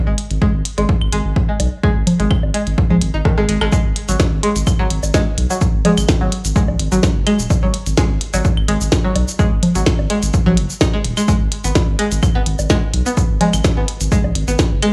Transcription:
0.07 sub bass G#1, synth pluck G#3
0.18 closed hi-hat
0.30 sub bass G#1, closed hi-hat
0.42 synth pluck G#3, kick
0.54 sub bass G#1
0.65 closed hi-hat
0.78 sub bass G#1, synth pluck G#3, closed hi-hat, low woodblock
0.89 kick
1.01 sub bass G#1, claves
1.12 sub bass G#1, synth pluck G#3, closed hi-hat
1.25 sub bass G#1
1.36 kick
1.49 synth pluck G#3
1.60 sub bass B1, closed hi-hat, low woodblock
1.83 synth pluck G#3, kick
1.96 sub bass G#1
2.07 closed hi-hat, low conga
2.20 sub bass G#1, synth pluck G#3, closed hi-hat
2.31 kick, claves
2.43 sub bass G#1, low woodblock
2.54 synth pluck G#3, closed hi-hat
2.67 sub bass G#1, closed hi-hat
2.78 kick
2.90 sub bass A#1, synth pluck G#3, low conga
3.01 sub bass G#1, closed hi-hat
3.14 sub bass G#1, synth pluck D#4
3.25 synth pluck D#3, kick, cross-stick, low woodblock
3.38 sub bass G#1, synth pluck G#3, cross-stick
3.49 sub bass G#1, synth pluck G#3, closed hi-hat
3.61 sub bass G#1, synth pluck G#3, cross-stick, claves
3.72 synth pluck G#3, kick, cabasa
3.85 sub bass G#1
3.96 closed hi-hat
4.08 sub bass G#1, synth pluck F#3, closed hi-hat, cabasa
4.20 kick, snare, cabasa, low woodblock
4.32 sub bass G#1
4.43 synth pluck G#3, closed hi-hat
4.56 sub bass G#1, closed hi-hat, cabasa
4.67 kick, cabasa, claves
4.79 sub bass G#1, synth pluck F#3
4.90 sub bass G#1, closed hi-hat
5.03 sub bass G#1, cabasa, low woodblock
5.14 synth pluck G#3, kick, snare, cabasa
5.38 sub bass B1, closed hi-hat
5.50 synth pluck F#3, cabasa
5.61 kick, cabasa
5.74 sub bass G#1
5.85 synth pluck G#3, closed hi-hat, low conga, low woodblock
5.98 sub bass G#1, closed hi-hat, cabasa, claves
6.09 kick, snare, cabasa
6.21 sub bass G#1, synth pluck F#3
6.32 closed hi-hat
6.45 sub bass G#1, closed hi-hat, cabasa
6.56 synth pluck G#3, kick, cabasa
6.68 sub bass A#1, low woodblock
6.79 sub bass G#1, closed hi-hat
6.92 sub bass G#1, synth pluck F#3, cabasa
7.03 kick, snare, cabasa
7.15 sub bass F#1
7.27 synth pluck G#3, closed hi-hat, claves
7.39 sub bass D#1, cabasa
7.50 kick, cabasa, low woodblock
7.63 sub bass G#1, synth pluck F#3
7.74 closed hi-hat
7.86 sub bass G#1, closed hi-hat, cabasa
7.97 synth pluck G#3, kick, snare, cabasa
8.10 sub bass G#1
8.21 closed hi-hat
8.34 sub bass G#1, synth pluck F#3, closed hi-hat, cabasa, low woodblock
8.45 kick, cabasa
8.57 sub bass G#1, claves
8.68 sub bass G#1, synth pluck G#3, closed hi-hat
8.81 sub bass G#1, cabasa
8.92 kick, snare, cabasa
9.04 synth pluck F#3
9.16 sub bass B1, closed hi-hat, low woodblock
9.28 cabasa
9.39 synth pluck G#3, kick, cabasa
9.52 sub bass G#1
9.63 closed hi-hat, low conga
9.75 sub bass G#1, synth pluck F#3, closed hi-hat, cabasa
9.86 kick, snare, cabasa, claves
9.99 sub bass G#1, low woodblock
10.10 synth pluck G#3, closed hi-hat
10.23 sub bass G#1, closed hi-hat, cabasa
10.34 kick, cabasa
10.46 sub bass A#1, synth pluck F#3, low conga
10.57 sub bass F#1, closed hi-hat
10.70 cabasa
10.81 synth pluck D#4, kick, snare, cabasa, low woodblock
10.94 synth pluck G#3
11.05 sub bass D#1, closed hi-hat
11.17 synth pluck G#3, cabasa, claves
11.28 synth pluck G#3, kick, cabasa
11.41 sub bass G#1
11.52 closed hi-hat
11.64 sub bass G#1, synth pluck B3, closed hi-hat, cabasa
11.75 kick, snare, cabasa, low woodblock
11.88 sub bass G#1
11.99 synth pluck G#3, closed hi-hat
12.12 sub bass G#1, closed hi-hat, cabasa
12.23 kick, cabasa, claves
12.35 sub bass G#1, synth pluck B3
12.46 sub bass G#1, closed hi-hat
12.59 sub bass G#1, cabasa, low woodblock
12.70 synth pluck G#3, kick, snare, cabasa
12.94 sub bass B1, closed hi-hat
13.06 synth pluck B3, cabasa
13.17 kick, cabasa
13.30 sub bass G#1
13.41 synth pluck G#3, closed hi-hat, low conga, low woodblock
13.53 sub bass G#1, closed hi-hat, cabasa, claves
13.64 kick, snare, cabasa
13.77 sub bass G#1, synth pluck B3
13.88 closed hi-hat
14.01 sub bass G#1, closed hi-hat, cabasa
14.12 synth pluck G#3, kick, cabasa
14.24 sub bass A#1, low woodblock
14.35 sub bass G#1, closed hi-hat
14.48 sub bass G#1, synth pluck B3, cabasa
14.59 kick, snare, cabasa
14.71 sub bass F#1
14.83 synth pluck G#3, closed hi-hat, claves

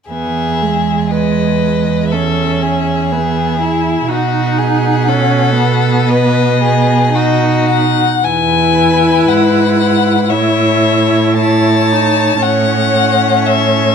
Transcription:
0.10 cello E2, viola B3, violin G#4 E5
0.62 viola G#3
1.11 violin B4 D#5
2.11 viola C#4, violin A4 E5
2.62 violin G#4
3.12 viola B3, violin E5
3.61 viola E4
4.08 cello B2, viola D#4, violin F#4 F#5
4.58 violin G#4
5.08 viola C#4, violin A4
5.59 viola B3
6.09 violin B4 D#5
6.62 violin G#4
7.13 viola D#4, violin F#4 D#5
7.68 violin F#5
8.24 cello E2, viola E4, violin B4 G#5
9.28 cello G#2, violin F#5
10.30 cello A2, viola E4, violin C#5 E5
11.38 viola E4, violin C#5 A5
11.92 viola D#4
12.43 cello A2, viola C#4, violin C#5 F#5
13.46 violin E5

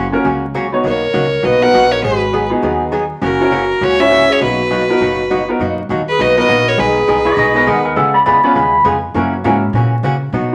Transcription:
Already playing: upright bass F#1
0.12 upright piano A#3 C#4 F#4 A#4
0.24 upright bass C#2, hollow-body jazz guitar C#3 F#3 A#3 C#4 F#4
0.54 hollow-body jazz guitar C#3 F#3 A#3 C#4 F#4
0.72 upright piano B3 D#4 F#4 C#5
0.84 upright bass B1, hollow-body jazz guitar B2 F#3 A#3 D#4 F#4, clarinet A#4, fiddle C#5
1.13 upright bass C#2, hollow-body jazz guitar B2 F#3 A#3 D#4 F#4
1.43 upright bass B1, hollow-body jazz guitar B2 F#3 A#3 D#4 F#4, clarinet B4, fiddle D#5
1.61 upright piano B3 D#4 F#4 A#4, clarinet B4, fiddle F#5
1.73 upright bass A#1, hollow-body jazz guitar B2 F#3 A#3 D#4 F#4
1.91 clarinet A#4, fiddle C#5
2.03 upright bass G#1, hollow-body jazz guitar D#3 F#3 B3 D#4 G#4, clarinet F#4, fiddle B4
2.33 hollow-body jazz guitar D#3 F#3 B3 D#4 G#4
2.50 upright piano B3 D#4 F#4 G#4
2.63 upright bass D#2, hollow-body jazz guitar D#3 F#3 B3 D#4 G#4
2.92 hollow-body jazz guitar D#3 F#3 B3 D#4 G#4
3.21 upright bass F#1, hollow-body jazz guitar C#3 E3 A#3 C#4 F#4, clarinet F#4, fiddle A#4
3.40 upright piano C#4 E4 F#4 A#4
3.51 hollow-body jazz guitar C#3 E3 A#3 C#4 F#4
3.81 upright bass C#2, hollow-body jazz guitar C#3 E3 A#3 C#4 F#4, clarinet F#4, fiddle C#5
3.99 upright piano C#4 E4 F#4 C#5, clarinet C#5, fiddle E5
4.11 hollow-body jazz guitar C#3 E3 A#3 C#4 F#4
4.30 clarinet G#4, fiddle C#5
4.40 upright bass B1, hollow-body jazz guitar B2 F#3 A#3 D#4 F#4, clarinet F#4, fiddle B4
4.70 hollow-body jazz guitar B2 F#3 A#3 D#4 F#4
4.89 upright piano B3 D#4 F#4 A#4
5.00 upright bass F#1, hollow-body jazz guitar B2 F#3 A#3 D#4 F#4
5.30 hollow-body jazz guitar B2 F#3 A#3 D#4 F#4
5.48 upright piano B3 D#4 F#4 A#4
5.59 upright bass F#2, hollow-body jazz guitar B2 F#3 A#3 D#4 F#4
5.89 upright bass D#2, hollow-body jazz guitar B2 F#3 A#3 D#4 F#4
6.08 clarinet G#4, fiddle B4
6.19 upright bass B1, hollow-body jazz guitar B2 F#3 A#3 D#4 F#4, clarinet B4, fiddle D#5
6.37 upright piano B3 D#4 F#4 A#4 B4, clarinet B4, fiddle D#5
6.49 upright bass A#1, hollow-body jazz guitar B2 F#3 A#3 D#4 F#4
6.67 clarinet A#4, fiddle C#5
6.77 upright bass B1, hollow-body jazz guitar B2 D#3 G#3 D#4 G#4 A#4, clarinet G#4, fiddle B4
7.08 upright bass C2, hollow-body jazz guitar B2 D#3 G#3 D#4 G#4 A#4
7.25 electric slide guitar F#4 D#5
7.37 upright bass B1, hollow-body jazz guitar B2 D#3 G#3 D#4 G#4 A#4, electric slide guitar F#4 D#5
7.54 upright piano B3 D#4 G#4 A#4 B4, electric slide guitar F#4 D#5
7.67 upright bass D#2, hollow-body jazz guitar B2 D#3 G#3 D#4 G#4 A#4, electric slide guitar A#4 F#5
7.85 electric slide guitar A#4 F#5
7.96 upright bass C#2, hollow-body jazz guitar C#3 G#3 B3 F4 G#4, electric slide guitar A4 F#5
8.14 electric slide guitar D5 B5
8.26 upright bass E2, hollow-body jazz guitar C#3 G#3 B3 F4 G#4, electric slide guitar D5 B5
8.44 upright piano B3 C#4 F4 G#4 B4, electric slide guitar D5 B5
8.55 upright bass D#2, hollow-body jazz guitar C#3 G#3 B3 F4 G#4, electric slide guitar B5
8.84 upright bass F2, hollow-body jazz guitar C#3 G#3 B3 F4 G#4
9.14 upright bass F#2, hollow-body jazz guitar C#3 E3 A#3 C#4 F#4, upright piano A#3 C#4 E4 F#4 A#4
9.44 upright bass G#2, hollow-body jazz guitar C#3 E3 A#3 C#4 F#4, upright piano A#3 C#4 E4 F#4 A#4
9.73 upright bass A#2, hollow-body jazz guitar C#3 E3 A#3 C#4 F#4
10.03 upright bass C#3, hollow-body jazz guitar C#3 E3 A#3 C#4 F#4
10.33 upright bass B2, hollow-body jazz guitar B2 F#3 B3 D#4 F#4

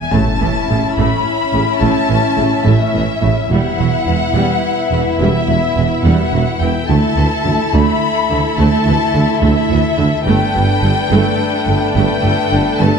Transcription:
Already playing: violin section G#5
0.10 tuba A1, double bass section A1, cello section A2, viola section A3 C#4, french horn section C#4 E4, violin section E4 E5 A5, impact
0.40 tuba A1, double bass section A1, cello section A2, viola section E3
0.70 tuba A1, double bass section A1, cello section A2, viola section C#3
0.95 tuba A1, double bass section A1, cello section A2, viola section A3, violin section B5
1.52 tuba A1, double bass section A1, cello section A2, viola section C#3
1.80 tuba A1, double bass section A1, cello section A2, viola section A3, violin section A5
2.08 tuba A1, double bass section A1, cello section A2, viola section E3
2.37 tuba A1, double bass section A1, cello section A2, viola section C#3
2.65 tuba A1, double bass section A1, cello section A2, viola section A3, violin section E5
2.93 tuba A1, double bass section A1, cello section A2, viola section E3
3.22 tuba A1, double bass section A1, cello section A2, viola section C#3
3.49 tuba E1, double bass section E1, cello section E2, viola section G3 E4, french horn section B3 E4, violin section E4 E5 F#5
3.78 tuba E1, double bass section E1, cello section E2, viola section F#3
4.06 tuba E1, double bass section E1, cello section E2, viola section E3
4.34 double bass section E1, tuba E1, cello section E2, viola section G3
4.91 tuba E1, double bass section E1, cello section E2, viola section E3
5.19 tuba E1, double bass section E1, cello section E2, viola section G3, violin section E5
5.47 tuba E1, double bass section E1, cello section E2, viola section F#3
5.75 tuba E1, double bass section E1, cello section E2, viola section E3
6.03 tuba E1, double bass section E1, cello section E2, viola section G3, violin section F#5
6.32 tuba E1, double bass section E1, cello section E2, viola section F#3
6.60 tuba E1, double bass section E1, cello section E2, viola section E3, violin section G5
6.88 tuba D2, cello section D2, double bass section D2, french horn section A3 E4, viola section A3 E4, violin section A4 E5 A5
7.16 cello section D2, tuba D2, double bass section D2, viola section E3
7.44 tuba D2, cello section D2, double bass section D2, viola section D3
7.73 tuba D2, cello section D2, double bass section D2, viola section A3, violin section B5
8.30 tuba D2, cello section D2, double bass section D2, viola section D3
8.57 tuba D2, double bass section D2, cello section D2, viola section A3, violin section A5
8.85 tuba D2, double bass section D2, cello section D2, viola section E3
9.14 tuba D2, double bass section D2, cello section D2, viola section D3
9.41 tuba D2, cello section D2, double bass section D2, viola section A3, violin section E5
9.70 tuba D2, cello section D2, double bass section D2, viola section E3
9.98 cello section D2, tuba D2, double bass section D2, viola section D3
10.24 tuba G1, double bass section G1, cello section G2, viola section A3 D4, french horn section A3 D4, violin section A4 B4 G5
10.54 tuba G1, double bass section G1, cello section G2, viola section G3
10.83 tuba G1, double bass section G1, cello section G2, viola section D3
11.10 tuba G1, double bass section G1, cello section G2, viola section A3
11.67 tuba G1, double bass section G1, cello section G2, viola section D3
11.95 tuba G1, double bass section G1, cello section G2, viola section A3, violin section G5
12.23 tuba G1, double bass section G1, cello section G2, viola section G3
12.52 tuba G1, double bass section G1, cello section G2, viola section D3
12.79 tuba G1, double bass section G1, cello section G2, viola section A3, violin section A5

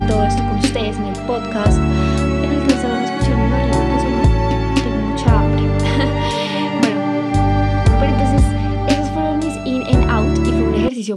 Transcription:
Already playing: fingered electric bass G1, string section D3 G3 A#3 G4, grand piano G3 A#3 D4 G4 A4, cello section A#3, violin section G4 G5
0.11 open hi-hat
0.38 snare
0.63 snare, open hi-hat
1.15 violin section E5 E6, open hi-hat
1.66 fingered electric bass D2, grand piano A2 D3 F#3 A3 E4 F#4, string section D3 F#3 E4 F#4, cello section C#4, kick, open hi-hat
2.18 open hi-hat
2.69 violin section F#5 F#6, snare, open hi-hat
3.21 fingered electric bass B1, violin section A4 A5, open hi-hat
3.72 grand piano D3 F#3 A3 E4 F#4, open hi-hat
4.24 fingered electric bass A1, kick, open hi-hat
4.51 snare
4.76 snare, open hi-hat
5.26 fingered electric bass G1, grand piano G2 D3 G3 A#3 D4 G4, string section A#2 G3 G4, cello section D4, violin section A4 A5, kick, open hi-hat
5.79 violin section A#4 A#5, open hi-hat
6.31 open hi-hat
6.83 violin section G4 G5, snare, open hi-hat
7.34 fingered electric bass G1, open hi-hat
7.85 fingered electric bass G1, grand piano G3 A3 A#3 D4 A4, kick, open hi-hat
8.38 kick, open hi-hat
8.89 snare, open hi-hat
9.42 violin section E5 E6, open hi-hat
9.93 fingered electric bass D2, grand piano A2 F#3 A3 D4 E4 F#4, string section E3 F#3 D4 F#4, cello section E4, kick, open hi-hat
10.45 open hi-hat

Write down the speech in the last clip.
todo esto con ustedes, en el podcast. Oigan, alcanzaron a escuchar mi barriga que eso no. Tengo mucha hambre. bueno, pero entonces, esos fueron mis in and out y fue un ejercicio